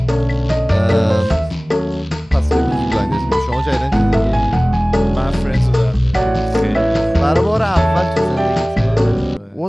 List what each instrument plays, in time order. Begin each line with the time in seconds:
Already playing: upright bass B1
0.08 grand piano D3 A3 C#4, cowbell, high conga, long guiro, maracas
0.29 high conga, claves, maracas
0.49 grand piano D#5, cowbell, high conga, short guiro, maracas
0.69 upright bass F#2, grand piano D5, cowbell, short guiro, maracas
0.89 grand piano D3 A3 C#4, cowbell, high conga, low conga, long guiro, claves, maracas
1.10 grand piano C5, maracas
1.30 upright bass D#2, grand piano E5, cowbell, high conga, short guiro, maracas
1.50 high conga, short guiro, maracas
1.70 grand piano F#3 A3 C#4, cowbell, high conga, long guiro, claves, maracas
1.91 high conga, maracas
2.11 cowbell, high conga, short guiro, maracas
2.31 upright bass D2, high conga, short guiro, claves, maracas
2.51 grand piano C3 E3 F#3 B3 F#5, cowbell, high conga, long guiro, maracas
2.71 upright bass D2, grand piano G#5, high conga, maracas
2.91 upright bass C#2, grand piano A5, cowbell, high conga, short guiro, claves, maracas
3.12 grand piano A#5, high conga, short guiro, maracas
3.32 grand piano B5, cowbell, high conga, long guiro, maracas
3.52 grand piano A5, high conga, claves, maracas
3.72 grand piano G#5, cowbell, high conga, short guiro, maracas
3.91 upright bass G#1, grand piano E3 G#3 B3 F#5, cowbell, short guiro, maracas
4.12 grand piano E5, cowbell, high conga, low conga, long guiro, claves, maracas
4.33 grand piano G#5, high conga, low conga, maracas
4.53 upright bass E1, grand piano F#5, cowbell, high conga, short guiro, maracas
4.73 grand piano G#5, high conga, short guiro, maracas
4.93 grand piano D3 F#3 G#3 C#4, cowbell, long guiro, claves, maracas
5.13 high conga, maracas
5.33 cowbell, high conga, short guiro, maracas
5.53 upright bass B1, short guiro, claves, maracas
5.74 cowbell, high conga, long guiro, maracas
5.94 upright bass B1, high conga, maracas
6.13 upright bass A1, grand piano F#4 C#5 D5 F#5, cowbell, high conga, short guiro, claves, maracas
6.35 high conga, short guiro, maracas
6.54 grand piano G#3 B3 C#4, cowbell, high conga, long guiro, maracas
6.75 grand piano E4 B4 C#5 E5, high conga, claves, maracas
6.95 cowbell, high conga, short guiro, maracas
7.15 upright bass E2, cowbell, short guiro, maracas
7.35 cowbell, high conga, low conga, long guiro, claves, maracas
7.56 high conga, low conga, maracas
7.75 upright bass E2, grand piano A4 C#5 E5 A5, cowbell, high conga, short guiro, maracas
7.96 high conga, short guiro, maracas
8.16 grand piano G3 D4 F#4, cowbell, high conga, long guiro, claves, maracas
8.37 grand piano G4 D5 E5 G5, high conga, maracas
8.56 cowbell, high conga, short guiro, maracas
8.76 upright bass A1, short guiro, claves, maracas
8.97 grand piano G3 B3 C#4 F#4, cowbell, high conga, long guiro, maracas
9.17 upright bass C#2, high conga, maracas